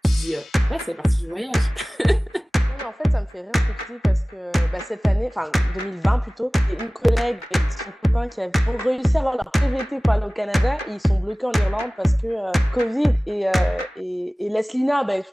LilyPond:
\new DrumStaff \with { instrumentName = "Drums" } \drummode { \time 4/4 \tempo 4 = 120 <cymc bd>4 <hc bd>4 bd4 <hc bd>4 | bd4 <hc bd>4 bd4 <hc bd>4 | bd4 <hc bd>4 bd4 <hc bd>4 | bd4 <hc bd>4 bd16 hc8. <hc bd>4 |
bd4 <hc bd>4 bd4 <hc bd>4 | bd4 <hc bd>4 bd4 <hc bd>4 | bd4 <hc bd>4 bd4 <hc bd>4 | }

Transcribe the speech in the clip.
Tu te dis, ouais, c'est parti du voyage. Non, mais en fait, ça me fait rire ce que tu dis parce que bah, cette année, enfin 2020 plutôt, une collègue et son copain qui ont réussi à avoir leur PVT pour aller au Canada et ils sont bloqués en Irlande parce que euh, Covid et, euh, et, et Leslina, ben...